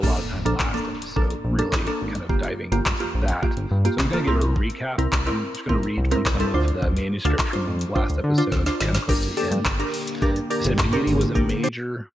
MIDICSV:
0, 0, Header, 1, 6, 480
1, 0, Start_track
1, 0, Tempo, 566038
1, 28, Time_signature, 4, 2, 24, 8
1, 9911, End_track
2, 0, Start_track
2, 0, Title_t, "Synth pluck"
2, 0, Program_c, 0, 84
2, 27, Note_on_c, 0, 58, 89
2, 29, Note_on_c, 0, 62, 81
2, 31, Note_on_c, 0, 69, 96
2, 272, Note_off_c, 0, 58, 0
2, 273, Note_off_c, 0, 62, 0
2, 274, Note_off_c, 0, 69, 0
2, 385, Note_on_c, 0, 58, 88
2, 388, Note_on_c, 0, 62, 81
2, 390, Note_on_c, 0, 69, 94
2, 550, Note_off_c, 0, 58, 0
2, 551, Note_off_c, 0, 62, 0
2, 552, Note_off_c, 0, 69, 0
2, 626, Note_on_c, 0, 58, 86
2, 627, Note_on_c, 0, 62, 75
2, 630, Note_on_c, 0, 69, 91
2, 872, Note_off_c, 0, 58, 0
2, 873, Note_off_c, 0, 62, 0
2, 874, Note_off_c, 0, 69, 0
2, 985, Note_on_c, 0, 58, 91
2, 987, Note_on_c, 0, 62, 83
2, 989, Note_on_c, 0, 69, 97
2, 1231, Note_off_c, 0, 58, 0
2, 1232, Note_off_c, 0, 62, 0
2, 1233, Note_off_c, 0, 69, 0
2, 1344, Note_on_c, 0, 58, 82
2, 1346, Note_on_c, 0, 62, 77
2, 1349, Note_on_c, 0, 69, 97
2, 1509, Note_off_c, 0, 58, 0
2, 1510, Note_off_c, 0, 62, 0
2, 1511, Note_off_c, 0, 69, 0
2, 1585, Note_on_c, 0, 58, 89
2, 1587, Note_on_c, 0, 62, 81
2, 1589, Note_on_c, 0, 69, 104
2, 1832, Note_off_c, 0, 58, 0
2, 1832, Note_off_c, 0, 62, 0
2, 1834, Note_off_c, 0, 69, 0
2, 1945, Note_on_c, 0, 58, 87
2, 1946, Note_on_c, 0, 65, 82
2, 1948, Note_on_c, 0, 67, 93
2, 2191, Note_off_c, 0, 58, 0
2, 2192, Note_off_c, 0, 65, 0
2, 2193, Note_off_c, 0, 67, 0
2, 2305, Note_on_c, 0, 58, 89
2, 2306, Note_on_c, 0, 65, 83
2, 2309, Note_on_c, 0, 67, 95
2, 2470, Note_off_c, 0, 58, 0
2, 2470, Note_off_c, 0, 65, 0
2, 2472, Note_off_c, 0, 67, 0
2, 2544, Note_on_c, 0, 58, 84
2, 2547, Note_on_c, 0, 65, 78
2, 2549, Note_on_c, 0, 67, 92
2, 2791, Note_off_c, 0, 58, 0
2, 2792, Note_off_c, 0, 65, 0
2, 2793, Note_off_c, 0, 67, 0
2, 2904, Note_on_c, 0, 58, 91
2, 2905, Note_on_c, 0, 65, 80
2, 2908, Note_on_c, 0, 67, 101
2, 3151, Note_off_c, 0, 58, 0
2, 3152, Note_off_c, 0, 65, 0
2, 3153, Note_off_c, 0, 67, 0
2, 3263, Note_on_c, 0, 58, 83
2, 3266, Note_on_c, 0, 65, 78
2, 3268, Note_on_c, 0, 67, 99
2, 3429, Note_off_c, 0, 58, 0
2, 3430, Note_off_c, 0, 65, 0
2, 3431, Note_off_c, 0, 67, 0
2, 3503, Note_on_c, 0, 58, 88
2, 3505, Note_on_c, 0, 65, 87
2, 3507, Note_on_c, 0, 69, 98
2, 3623, Note_on_c, 0, 60, 92
2, 3625, Note_off_c, 0, 58, 0
2, 3625, Note_on_c, 0, 64, 88
2, 3626, Note_off_c, 0, 65, 0
2, 3627, Note_off_c, 0, 69, 0
2, 3627, Note_on_c, 0, 70, 102
2, 4105, Note_off_c, 0, 60, 0
2, 4106, Note_off_c, 0, 64, 0
2, 4107, Note_off_c, 0, 70, 0
2, 4225, Note_on_c, 0, 60, 89
2, 4227, Note_on_c, 0, 64, 82
2, 4229, Note_on_c, 0, 70, 98
2, 4390, Note_off_c, 0, 60, 0
2, 4391, Note_off_c, 0, 64, 0
2, 4392, Note_off_c, 0, 70, 0
2, 4464, Note_on_c, 0, 60, 88
2, 4466, Note_on_c, 0, 64, 75
2, 4469, Note_on_c, 0, 70, 92
2, 4711, Note_off_c, 0, 60, 0
2, 4712, Note_off_c, 0, 64, 0
2, 4713, Note_off_c, 0, 70, 0
2, 4825, Note_on_c, 0, 60, 92
2, 4827, Note_on_c, 0, 64, 80
2, 4829, Note_on_c, 0, 70, 102
2, 5071, Note_off_c, 0, 60, 0
2, 5072, Note_off_c, 0, 64, 0
2, 5073, Note_off_c, 0, 70, 0
2, 5185, Note_on_c, 0, 60, 81
2, 5187, Note_on_c, 0, 64, 75
2, 5189, Note_on_c, 0, 70, 98
2, 5350, Note_off_c, 0, 60, 0
2, 5351, Note_off_c, 0, 64, 0
2, 5352, Note_off_c, 0, 70, 0
2, 5426, Note_on_c, 0, 60, 92
2, 5428, Note_on_c, 0, 64, 81
2, 5429, Note_on_c, 0, 69, 103
2, 5545, Note_on_c, 0, 62, 93
2, 5547, Note_off_c, 0, 60, 0
2, 5548, Note_off_c, 0, 64, 0
2, 5548, Note_on_c, 0, 65, 81
2, 5549, Note_off_c, 0, 69, 0
2, 5550, Note_on_c, 0, 72, 105
2, 6026, Note_off_c, 0, 62, 0
2, 6028, Note_off_c, 0, 65, 0
2, 6029, Note_off_c, 0, 72, 0
2, 6147, Note_on_c, 0, 62, 88
2, 6149, Note_on_c, 0, 65, 82
2, 6151, Note_on_c, 0, 69, 99
2, 6310, Note_off_c, 0, 62, 0
2, 6311, Note_off_c, 0, 65, 0
2, 6313, Note_off_c, 0, 69, 0
2, 6386, Note_on_c, 0, 62, 83
2, 6388, Note_on_c, 0, 65, 80
2, 6390, Note_on_c, 0, 72, 90
2, 6632, Note_off_c, 0, 62, 0
2, 6633, Note_off_c, 0, 65, 0
2, 6634, Note_off_c, 0, 72, 0
2, 6745, Note_on_c, 0, 62, 91
2, 6747, Note_on_c, 0, 65, 83
2, 6750, Note_on_c, 0, 72, 99
2, 6992, Note_off_c, 0, 62, 0
2, 6993, Note_off_c, 0, 65, 0
2, 6994, Note_off_c, 0, 72, 0
2, 7106, Note_on_c, 0, 62, 89
2, 7108, Note_on_c, 0, 65, 76
2, 7110, Note_on_c, 0, 72, 96
2, 7270, Note_off_c, 0, 62, 0
2, 7271, Note_off_c, 0, 65, 0
2, 7272, Note_off_c, 0, 72, 0
2, 7347, Note_on_c, 0, 62, 94
2, 7349, Note_on_c, 0, 65, 83
2, 7351, Note_on_c, 0, 72, 103
2, 7592, Note_off_c, 0, 62, 0
2, 7593, Note_off_c, 0, 65, 0
2, 7594, Note_off_c, 0, 72, 0
2, 7706, Note_on_c, 0, 62, 90
2, 7707, Note_on_c, 0, 67, 83
2, 7710, Note_on_c, 0, 70, 96
2, 7870, Note_off_c, 0, 62, 0
2, 7871, Note_off_c, 0, 67, 0
2, 7872, Note_off_c, 0, 70, 0
2, 7946, Note_on_c, 0, 62, 91
2, 7947, Note_on_c, 0, 67, 81
2, 7949, Note_on_c, 0, 69, 100
2, 8192, Note_off_c, 0, 62, 0
2, 8192, Note_off_c, 0, 67, 0
2, 8193, Note_off_c, 0, 69, 0
2, 8305, Note_on_c, 0, 62, 85
2, 8308, Note_on_c, 0, 67, 75
2, 8309, Note_on_c, 0, 70, 94
2, 8552, Note_off_c, 0, 62, 0
2, 8553, Note_off_c, 0, 67, 0
2, 8554, Note_off_c, 0, 70, 0
2, 8667, Note_on_c, 0, 62, 92
2, 8669, Note_on_c, 0, 67, 84
2, 8671, Note_on_c, 0, 70, 99
2, 8831, Note_off_c, 0, 62, 0
2, 8831, Note_off_c, 0, 67, 0
2, 8833, Note_off_c, 0, 70, 0
2, 8906, Note_on_c, 0, 62, 92
2, 8908, Note_on_c, 0, 67, 82
2, 8910, Note_on_c, 0, 70, 98
2, 9152, Note_off_c, 0, 62, 0
2, 9153, Note_off_c, 0, 67, 0
2, 9154, Note_off_c, 0, 70, 0
2, 9267, Note_on_c, 0, 62, 90
2, 9268, Note_on_c, 0, 67, 84
2, 9270, Note_on_c, 0, 70, 101
2, 9512, Note_off_c, 0, 62, 0
2, 9513, Note_off_c, 0, 67, 0
2, 9514, Note_off_c, 0, 70, 0
2, 9625, Note_on_c, 0, 62, 89
2, 9629, Note_on_c, 0, 67, 82
2, 9630, Note_on_c, 0, 70, 94
2, 9790, Note_off_c, 0, 62, 0
2, 9791, Note_off_c, 0, 67, 0
2, 9792, Note_off_c, 0, 70, 0
2, 9865, Note_on_c, 0, 62, 88
2, 9867, Note_on_c, 0, 67, 79
2, 9870, Note_on_c, 0, 72, 97
2, 9911, Note_off_c, 0, 62, 0
2, 9911, Note_off_c, 0, 67, 0
2, 9911, Note_off_c, 0, 72, 0
2, 9911, End_track
3, 0, Start_track
3, 0, Title_t, "Analog synth pad"
3, 0, Program_c, 1, 89
3, 7707, Note_on_c, 1, 58, 69
3, 7707, Note_on_c, 1, 67, 85
3, 7708, Note_on_c, 1, 50, 84
3, 9911, Note_off_c, 1, 50, 0
3, 9911, Note_off_c, 1, 58, 0
3, 9911, Note_off_c, 1, 67, 0
3, 9911, End_track
4, 0, Start_track
4, 0, Title_t, "Analog synth bass"
4, 0, Program_c, 2, 38
4, 27, Note_on_c, 2, 34, 109
4, 102, Note_off_c, 2, 34, 0
4, 387, Note_on_c, 2, 34, 87
4, 462, Note_off_c, 2, 34, 0
4, 507, Note_on_c, 2, 33, 105
4, 657, Note_off_c, 2, 33, 0
4, 988, Note_on_c, 2, 34, 106
4, 1137, Note_off_c, 2, 34, 0
4, 1227, Note_on_c, 2, 34, 100
4, 1377, Note_off_c, 2, 34, 0
4, 1464, Note_on_c, 2, 33, 93
4, 1615, Note_off_c, 2, 33, 0
4, 1706, Note_on_c, 2, 32, 87
4, 1856, Note_off_c, 2, 32, 0
4, 1946, Note_on_c, 2, 31, 95
4, 2096, Note_off_c, 2, 31, 0
4, 2306, Note_on_c, 2, 31, 106
4, 2381, Note_off_c, 2, 31, 0
4, 2666, Note_on_c, 2, 34, 86
4, 2816, Note_off_c, 2, 34, 0
4, 3026, Note_on_c, 2, 31, 102
4, 3101, Note_off_c, 2, 31, 0
4, 3146, Note_on_c, 2, 43, 97
4, 3296, Note_off_c, 2, 43, 0
4, 3384, Note_on_c, 2, 31, 92
4, 3535, Note_off_c, 2, 31, 0
4, 3626, Note_on_c, 2, 36, 101
4, 3851, Note_off_c, 2, 36, 0
4, 4227, Note_on_c, 2, 36, 94
4, 4302, Note_off_c, 2, 36, 0
4, 4347, Note_on_c, 2, 36, 90
4, 4497, Note_off_c, 2, 36, 0
4, 4828, Note_on_c, 2, 34, 100
4, 4978, Note_off_c, 2, 34, 0
4, 5067, Note_on_c, 2, 36, 101
4, 5217, Note_off_c, 2, 36, 0
4, 5305, Note_on_c, 2, 36, 92
4, 5455, Note_off_c, 2, 36, 0
4, 5546, Note_on_c, 2, 38, 99
4, 5696, Note_off_c, 2, 38, 0
4, 5787, Note_on_c, 2, 38, 102
4, 5937, Note_off_c, 2, 38, 0
4, 6147, Note_on_c, 2, 38, 97
4, 6222, Note_off_c, 2, 38, 0
4, 6507, Note_on_c, 2, 41, 89
4, 6657, Note_off_c, 2, 41, 0
4, 6867, Note_on_c, 2, 38, 99
4, 6942, Note_off_c, 2, 38, 0
4, 6986, Note_on_c, 2, 50, 107
4, 7136, Note_off_c, 2, 50, 0
4, 7224, Note_on_c, 2, 38, 91
4, 7375, Note_off_c, 2, 38, 0
4, 7466, Note_on_c, 2, 32, 88
4, 7616, Note_off_c, 2, 32, 0
4, 7707, Note_on_c, 2, 31, 99
4, 7857, Note_off_c, 2, 31, 0
4, 8067, Note_on_c, 2, 43, 101
4, 8142, Note_off_c, 2, 43, 0
4, 8188, Note_on_c, 2, 31, 96
4, 8337, Note_off_c, 2, 31, 0
4, 8668, Note_on_c, 2, 43, 111
4, 8817, Note_off_c, 2, 43, 0
4, 9027, Note_on_c, 2, 31, 91
4, 9102, Note_off_c, 2, 31, 0
4, 9145, Note_on_c, 2, 31, 86
4, 9296, Note_off_c, 2, 31, 0
4, 9388, Note_on_c, 2, 32, 87
4, 9538, Note_off_c, 2, 32, 0
4, 9629, Note_on_c, 2, 31, 107
4, 9778, Note_off_c, 2, 31, 0
4, 9911, End_track
5, 0, Start_track
5, 0, Title_t, "Impact"
5, 0, Program_c, 3, 103
5, 27, Note_on_c, 3, 60, 81
5, 1947, Note_off_c, 3, 60, 0
5, 9911, End_track
6, 0, Start_track
6, 0, Title_t, "Drums"
6, 28, Note_on_c, 9, 36, 112
6, 28, Note_on_c, 9, 49, 96
6, 112, Note_off_c, 9, 36, 0
6, 113, Note_off_c, 9, 49, 0
6, 146, Note_on_c, 9, 42, 48
6, 231, Note_off_c, 9, 42, 0
6, 390, Note_on_c, 9, 42, 72
6, 474, Note_off_c, 9, 42, 0
6, 506, Note_on_c, 9, 39, 117
6, 507, Note_on_c, 9, 36, 119
6, 511, Note_on_c, 9, 38, 94
6, 591, Note_off_c, 9, 39, 0
6, 592, Note_off_c, 9, 36, 0
6, 596, Note_off_c, 9, 38, 0
6, 627, Note_on_c, 9, 42, 48
6, 712, Note_off_c, 9, 42, 0
6, 864, Note_on_c, 9, 42, 77
6, 949, Note_off_c, 9, 42, 0
6, 988, Note_on_c, 9, 36, 116
6, 1073, Note_off_c, 9, 36, 0
6, 1106, Note_on_c, 9, 42, 50
6, 1191, Note_off_c, 9, 42, 0
6, 1346, Note_on_c, 9, 42, 75
6, 1431, Note_off_c, 9, 42, 0
6, 1464, Note_on_c, 9, 36, 114
6, 1466, Note_on_c, 9, 39, 114
6, 1471, Note_on_c, 9, 38, 93
6, 1549, Note_off_c, 9, 36, 0
6, 1551, Note_off_c, 9, 39, 0
6, 1556, Note_off_c, 9, 38, 0
6, 1584, Note_on_c, 9, 42, 48
6, 1669, Note_off_c, 9, 42, 0
6, 1824, Note_on_c, 9, 42, 58
6, 1909, Note_off_c, 9, 42, 0
6, 1946, Note_on_c, 9, 36, 112
6, 2031, Note_off_c, 9, 36, 0
6, 2064, Note_on_c, 9, 42, 47
6, 2149, Note_off_c, 9, 42, 0
6, 2308, Note_on_c, 9, 42, 70
6, 2393, Note_off_c, 9, 42, 0
6, 2425, Note_on_c, 9, 39, 116
6, 2426, Note_on_c, 9, 36, 117
6, 2430, Note_on_c, 9, 38, 98
6, 2510, Note_off_c, 9, 39, 0
6, 2511, Note_off_c, 9, 36, 0
6, 2514, Note_off_c, 9, 38, 0
6, 2546, Note_on_c, 9, 42, 48
6, 2631, Note_off_c, 9, 42, 0
6, 2783, Note_on_c, 9, 42, 79
6, 2868, Note_off_c, 9, 42, 0
6, 2907, Note_on_c, 9, 36, 112
6, 2992, Note_off_c, 9, 36, 0
6, 3027, Note_on_c, 9, 42, 50
6, 3111, Note_off_c, 9, 42, 0
6, 3265, Note_on_c, 9, 42, 76
6, 3350, Note_off_c, 9, 42, 0
6, 3384, Note_on_c, 9, 36, 115
6, 3385, Note_on_c, 9, 39, 114
6, 3390, Note_on_c, 9, 38, 90
6, 3469, Note_off_c, 9, 36, 0
6, 3470, Note_off_c, 9, 39, 0
6, 3475, Note_off_c, 9, 38, 0
6, 3505, Note_on_c, 9, 42, 49
6, 3589, Note_off_c, 9, 42, 0
6, 3744, Note_on_c, 9, 42, 56
6, 3829, Note_off_c, 9, 42, 0
6, 3867, Note_on_c, 9, 36, 114
6, 3952, Note_off_c, 9, 36, 0
6, 3985, Note_on_c, 9, 42, 49
6, 4070, Note_off_c, 9, 42, 0
6, 4229, Note_on_c, 9, 42, 70
6, 4314, Note_off_c, 9, 42, 0
6, 4347, Note_on_c, 9, 36, 119
6, 4347, Note_on_c, 9, 39, 120
6, 4352, Note_on_c, 9, 38, 96
6, 4432, Note_off_c, 9, 36, 0
6, 4432, Note_off_c, 9, 39, 0
6, 4437, Note_off_c, 9, 38, 0
6, 4467, Note_on_c, 9, 42, 48
6, 4552, Note_off_c, 9, 42, 0
6, 4704, Note_on_c, 9, 42, 82
6, 4788, Note_off_c, 9, 42, 0
6, 4828, Note_on_c, 9, 36, 114
6, 4913, Note_off_c, 9, 36, 0
6, 4946, Note_on_c, 9, 42, 49
6, 5031, Note_off_c, 9, 42, 0
6, 5186, Note_on_c, 9, 42, 77
6, 5270, Note_off_c, 9, 42, 0
6, 5305, Note_on_c, 9, 36, 114
6, 5307, Note_on_c, 9, 39, 117
6, 5312, Note_on_c, 9, 38, 91
6, 5390, Note_off_c, 9, 36, 0
6, 5392, Note_off_c, 9, 39, 0
6, 5397, Note_off_c, 9, 38, 0
6, 5426, Note_on_c, 9, 42, 49
6, 5511, Note_off_c, 9, 42, 0
6, 5665, Note_on_c, 9, 42, 55
6, 5750, Note_off_c, 9, 42, 0
6, 5787, Note_on_c, 9, 36, 113
6, 5872, Note_off_c, 9, 36, 0
6, 5907, Note_on_c, 9, 42, 48
6, 5991, Note_off_c, 9, 42, 0
6, 6149, Note_on_c, 9, 42, 67
6, 6234, Note_off_c, 9, 42, 0
6, 6266, Note_on_c, 9, 39, 116
6, 6267, Note_on_c, 9, 36, 117
6, 6271, Note_on_c, 9, 38, 95
6, 6351, Note_off_c, 9, 39, 0
6, 6352, Note_off_c, 9, 36, 0
6, 6356, Note_off_c, 9, 38, 0
6, 6388, Note_on_c, 9, 42, 46
6, 6472, Note_off_c, 9, 42, 0
6, 6624, Note_on_c, 9, 42, 81
6, 6709, Note_off_c, 9, 42, 0
6, 6748, Note_on_c, 9, 36, 117
6, 6833, Note_off_c, 9, 36, 0
6, 6867, Note_on_c, 9, 42, 48
6, 6951, Note_off_c, 9, 42, 0
6, 7106, Note_on_c, 9, 42, 77
6, 7191, Note_off_c, 9, 42, 0
6, 7225, Note_on_c, 9, 36, 113
6, 7227, Note_on_c, 9, 38, 59
6, 7309, Note_off_c, 9, 36, 0
6, 7312, Note_off_c, 9, 38, 0
6, 7345, Note_on_c, 9, 42, 50
6, 7347, Note_on_c, 9, 38, 65
6, 7430, Note_off_c, 9, 42, 0
6, 7432, Note_off_c, 9, 38, 0
6, 7467, Note_on_c, 9, 38, 89
6, 7552, Note_off_c, 9, 38, 0
6, 7585, Note_on_c, 9, 42, 58
6, 7587, Note_on_c, 9, 38, 82
6, 7670, Note_off_c, 9, 42, 0
6, 7672, Note_off_c, 9, 38, 0
6, 7707, Note_on_c, 9, 36, 121
6, 7708, Note_on_c, 9, 49, 101
6, 7708, Note_on_c, 9, 82, 74
6, 7792, Note_off_c, 9, 36, 0
6, 7792, Note_off_c, 9, 49, 0
6, 7793, Note_off_c, 9, 82, 0
6, 7826, Note_on_c, 9, 42, 49
6, 7826, Note_on_c, 9, 82, 49
6, 7911, Note_off_c, 9, 42, 0
6, 7911, Note_off_c, 9, 82, 0
6, 7947, Note_on_c, 9, 46, 81
6, 7947, Note_on_c, 9, 82, 58
6, 8031, Note_off_c, 9, 46, 0
6, 8031, Note_off_c, 9, 82, 0
6, 8070, Note_on_c, 9, 42, 70
6, 8070, Note_on_c, 9, 82, 68
6, 8155, Note_off_c, 9, 42, 0
6, 8155, Note_off_c, 9, 82, 0
6, 8187, Note_on_c, 9, 39, 126
6, 8187, Note_on_c, 9, 82, 76
6, 8188, Note_on_c, 9, 36, 121
6, 8192, Note_on_c, 9, 38, 94
6, 8272, Note_off_c, 9, 36, 0
6, 8272, Note_off_c, 9, 39, 0
6, 8272, Note_off_c, 9, 82, 0
6, 8277, Note_off_c, 9, 38, 0
6, 8308, Note_on_c, 9, 42, 49
6, 8308, Note_on_c, 9, 82, 48
6, 8393, Note_off_c, 9, 42, 0
6, 8393, Note_off_c, 9, 82, 0
6, 8427, Note_on_c, 9, 46, 83
6, 8427, Note_on_c, 9, 82, 58
6, 8511, Note_off_c, 9, 46, 0
6, 8511, Note_off_c, 9, 82, 0
6, 8544, Note_on_c, 9, 42, 80
6, 8544, Note_on_c, 9, 82, 84
6, 8628, Note_off_c, 9, 42, 0
6, 8628, Note_off_c, 9, 82, 0
6, 8665, Note_on_c, 9, 82, 79
6, 8668, Note_on_c, 9, 36, 121
6, 8750, Note_off_c, 9, 82, 0
6, 8752, Note_off_c, 9, 36, 0
6, 8786, Note_on_c, 9, 42, 51
6, 8786, Note_on_c, 9, 82, 51
6, 8871, Note_off_c, 9, 42, 0
6, 8871, Note_off_c, 9, 82, 0
6, 8909, Note_on_c, 9, 46, 69
6, 8909, Note_on_c, 9, 82, 51
6, 8994, Note_off_c, 9, 46, 0
6, 8994, Note_off_c, 9, 82, 0
6, 9026, Note_on_c, 9, 42, 77
6, 9026, Note_on_c, 9, 82, 78
6, 9111, Note_off_c, 9, 42, 0
6, 9111, Note_off_c, 9, 82, 0
6, 9145, Note_on_c, 9, 36, 112
6, 9147, Note_on_c, 9, 39, 127
6, 9147, Note_on_c, 9, 82, 72
6, 9152, Note_on_c, 9, 38, 98
6, 9230, Note_off_c, 9, 36, 0
6, 9232, Note_off_c, 9, 39, 0
6, 9232, Note_off_c, 9, 82, 0
6, 9237, Note_off_c, 9, 38, 0
6, 9267, Note_on_c, 9, 42, 51
6, 9267, Note_on_c, 9, 82, 49
6, 9351, Note_off_c, 9, 42, 0
6, 9351, Note_off_c, 9, 82, 0
6, 9390, Note_on_c, 9, 46, 55
6, 9390, Note_on_c, 9, 82, 42
6, 9475, Note_off_c, 9, 46, 0
6, 9475, Note_off_c, 9, 82, 0
6, 9507, Note_on_c, 9, 42, 61
6, 9507, Note_on_c, 9, 82, 56
6, 9592, Note_off_c, 9, 42, 0
6, 9592, Note_off_c, 9, 82, 0
6, 9628, Note_on_c, 9, 36, 116
6, 9628, Note_on_c, 9, 82, 72
6, 9713, Note_off_c, 9, 36, 0
6, 9713, Note_off_c, 9, 82, 0
6, 9747, Note_on_c, 9, 42, 51
6, 9747, Note_on_c, 9, 82, 48
6, 9832, Note_off_c, 9, 42, 0
6, 9832, Note_off_c, 9, 82, 0
6, 9868, Note_on_c, 9, 46, 81
6, 9868, Note_on_c, 9, 82, 59
6, 9911, Note_off_c, 9, 46, 0
6, 9911, Note_off_c, 9, 82, 0
6, 9911, End_track
0, 0, End_of_file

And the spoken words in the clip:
lot of time last episode really kind of diving into that. So I'm going to give a recap. I'm just going to read from some of the manuscript from last episode, kind of close to the end. It said beauty was a major